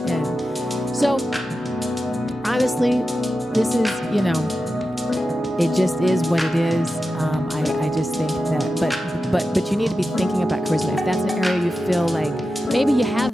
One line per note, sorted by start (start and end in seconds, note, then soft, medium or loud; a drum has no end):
0.00 10.14 B3 medium
0.04 0.45 B1 loud
0.04 5.09 A3 medium
0.04 0.97 B3 medium
0.04 0.98 C#4 medium
0.04 0.99 D#4 medium
0.04 10.14 D#5 medium
0.04 kick loud
0.04 open hi-hat medium
0.04 cabasa medium
0.08 10.14 C#3 medium
0.08 1.00 F#4 medium
0.08 1.01 A4 loud
0.24 high conga medium
0.24 cabasa soft
0.39 kick medium
0.39 open hi-hat soft
0.55 1.04 B1 medium
0.55 open hi-hat soft
0.55 cabasa medium
0.71 open hi-hat medium
0.71 cabasa medium
0.87 cabasa soft
0.99 1.34 F#1 medium
0.99 2.55 B3 medium
0.99 2.56 C#4 medium
0.99 2.56 D#4 medium
0.99 open hi-hat soft
0.99 low conga medium
1.04 2.57 F#4 medium
1.04 2.58 A4 medium
1.19 open hi-hat soft
1.19 cabasa medium
1.34 1.53 B1 loud
1.34 kick medium
1.34 clap medium
1.34 open hi-hat soft
1.34 cabasa medium
1.50 high conga medium
1.50 cabasa soft
1.65 2.13 F#1 medium
1.65 open hi-hat soft
1.65 low conga medium
1.82 open hi-hat soft
1.82 cabasa medium
1.97 open hi-hat soft
1.97 cabasa soft
2.13 2.51 B1 medium
2.13 cabasa soft
2.28 kick medium
2.45 open hi-hat soft
2.45 cabasa medium
2.56 2.98 B1 loud
2.56 3.49 B3 medium
2.56 3.50 C#4 medium
2.56 3.51 D#4 medium
2.56 kick loud
2.56 open hi-hat medium
2.60 3.52 F#4 medium
2.60 3.53 A4 loud
2.60 cabasa medium
2.77 high conga medium
2.77 cabasa soft
2.92 kick medium
2.92 open hi-hat soft
3.08 3.55 B1 loud
3.08 open hi-hat soft
3.08 cabasa medium
3.23 open hi-hat medium
3.23 cabasa soft
3.40 cabasa soft
3.51 3.86 F#1 medium
3.51 5.07 B3 medium
3.51 5.08 C#4 medium
3.51 5.09 D#4 medium
3.51 open hi-hat soft
3.51 low conga medium
3.57 5.10 F#4 medium
3.57 5.11 A4 medium
3.71 open hi-hat soft
3.71 cabasa medium
3.86 4.06 B1 medium
3.86 kick medium
3.86 clap medium
3.86 open hi-hat soft
3.86 cabasa medium
4.03 high conga medium
4.03 cabasa soft
4.18 4.66 F#1 medium
4.18 open hi-hat soft
4.18 low conga medium
4.34 open hi-hat soft
4.34 cabasa medium
4.50 open hi-hat soft
4.50 cabasa soft
4.66 5.03 B1 medium
4.66 cabasa soft
4.81 kick medium
4.98 open hi-hat soft
4.98 cabasa medium
5.09 5.50 C#2 medium
5.09 10.14 E3 medium
5.09 6.02 B3 medium
5.09 6.03 C#4 medium
5.09 6.04 D#4 medium
5.09 kick loud
5.09 open hi-hat medium
5.09 cabasa soft
5.15 6.05 E4 medium
5.15 6.06 G#4 loud
5.29 high conga medium
5.29 cabasa soft
5.44 kick medium
5.44 open hi-hat soft
5.61 6.07 C#2 loud
5.61 open hi-hat soft
5.61 cabasa medium
5.76 open hi-hat medium
5.76 cabasa medium
5.93 cabasa soft
6.04 6.39 G#1 medium
6.04 7.60 B3 medium
6.04 7.61 C#4 medium
6.04 7.62 D#4 medium
6.04 open hi-hat medium
6.08 7.63 E4 medium
6.08 7.64 G#4 medium
6.08 low conga medium
6.24 open hi-hat soft
6.24 cabasa medium
6.39 6.59 C#2 loud
6.39 kick medium
6.39 clap medium
6.39 open hi-hat medium
6.39 cabasa medium
6.56 high conga medium
6.56 cabasa soft
6.71 7.19 G#1 medium
6.71 open hi-hat soft
6.71 low conga medium
6.87 open hi-hat soft
6.87 cabasa medium
7.03 open hi-hat soft
7.03 cabasa soft
7.19 7.56 C#2 medium
7.19 cabasa soft
7.34 kick medium
7.50 open hi-hat soft
7.50 cabasa medium
7.61 8.03 C#2 medium
7.61 8.54 B3 medium
7.61 8.56 C#4 medium
7.61 8.56 D#4 medium
7.61 kick loud
7.66 8.57 E4 medium
7.66 8.58 G#4 loud
7.66 open hi-hat medium
7.66 cabasa medium
7.82 high conga medium
7.82 cabasa soft
7.97 kick medium
7.97 open hi-hat soft
8.14 8.60 C#2 loud
8.14 open hi-hat soft
8.14 cabasa medium
8.29 open hi-hat medium
8.29 cabasa soft
8.45 cabasa soft
8.56 8.92 G#1 medium
8.56 10.13 B3 medium
8.56 10.13 C#4 medium
8.56 10.14 D#4 medium
8.56 low conga medium
8.61 10.15 E4 medium
8.61 10.16 G#4 medium
8.61 open hi-hat soft
8.77 open hi-hat soft
8.77 cabasa medium
8.92 9.11 C#2 loud
8.92 kick medium
8.92 clap medium
8.92 open hi-hat medium
8.92 cabasa medium
9.08 high conga medium
9.08 cabasa soft
9.23 9.61 G#1 medium
9.23 open hi-hat soft
9.23 low conga medium
9.40 open hi-hat soft
9.40 cabasa medium
9.55 open hi-hat medium
9.55 cabasa soft
9.71 10.09 C#2 medium
9.71 kick medium
9.71 cabasa soft
9.86 kick loud
9.86 open hi-hat soft
9.86 high conga medium
10.03 open hi-hat soft
10.03 cabasa medium
10.14 10.56 F#1 medium
10.14 11.07 A3 medium
10.14 13.29 A3 medium
10.14 11.08 C#4 medium
10.14 11.09 D#4 medium
10.14 13.29 F#4 medium
10.14 kick loud
10.14 open hi-hat medium
10.14 cabasa medium
10.19 13.29 D#3 medium
10.19 11.10 F#4 medium
10.19 13.29 G#4 medium
10.19 11.11 G#4 loud
10.35 cabasa soft
10.50 kick loud
10.50 open hi-hat soft
10.66 11.14 F#1 loud
10.66 open hi-hat soft
10.66 cabasa medium
10.81 open hi-hat medium
10.81 cabasa medium
10.98 cabasa soft
10.98 low woodblock medium
11.09 11.23 F#2 medium
11.09 12.65 A3 medium
11.09 12.66 C#4 medium
11.09 12.67 D#4 medium
11.09 open hi-hat medium
11.15 12.68 F#4 medium
11.15 12.69 G#4 medium
11.29 open hi-hat soft
11.29 cabasa medium
11.29 low woodblock medium
11.44 11.64 F#1 medium
11.44 kick medium
11.44 clap medium
11.44 open hi-hat medium
11.44 cabasa medium
11.61 cabasa soft
11.76 12.24 F#1 medium
11.76 open hi-hat soft
11.93 open hi-hat soft
11.93 cabasa medium
12.08 open hi-hat medium
12.08 cabasa soft
12.24 12.33 C#2 loud
12.24 cabasa soft
12.39 kick loud
12.56 open hi-hat soft
12.56 cabasa medium
12.67 13.08 F#1 loud
12.67 13.29 A3 loud
12.67 13.29 C#4 medium
12.67 13.29 D#4 medium
12.67 kick loud
12.67 open hi-hat medium
12.71 13.29 F#4 medium
12.71 13.29 G#4 loud
12.71 cabasa medium
12.87 cabasa soft
13.02 kick loud
13.02 open hi-hat soft
13.19 13.29 F#1 loud
13.19 open hi-hat soft
13.19 cabasa medium